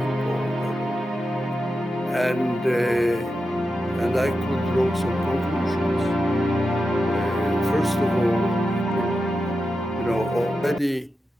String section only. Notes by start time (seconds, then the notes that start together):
Already playing: C3 F3 G#3 D#4 F4
2.92 F2
3.16 A#2 D4
3.31 G3
10.06 C3
10.30 G#3
10.36 D#4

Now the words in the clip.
in Poland. I don't know. And uh, and I could draw some conclusions. Uh, first of all, you know, already